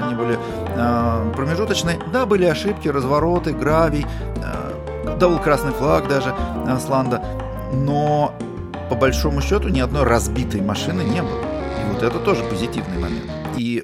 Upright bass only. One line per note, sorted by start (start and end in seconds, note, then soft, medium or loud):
0.00 0.44 A#1 medium
0.50 0.97 F2 medium
1.00 1.78 F2 medium
1.84 2.31 E2 medium
2.35 3.13 D#2 medium
3.19 3.66 A#1 medium
3.70 4.48 A1 medium
4.54 5.01 D2 medium
5.04 5.82 G1 medium
5.87 6.34 D2 medium
6.38 7.17 D#2 medium
7.23 7.70 G#1 medium
7.73 8.52 A#1 medium
8.57 9.04 F2 medium
9.07 9.86 C#2 medium
9.91 10.39 C#2 medium
10.43 11.21 F#2 medium
11.25 11.73 C#2 medium
11.77 12.55 A#1 medium
12.60 12.92 D2 medium
12.95 13.10 D2 medium
13.11 13.58 D#2 medium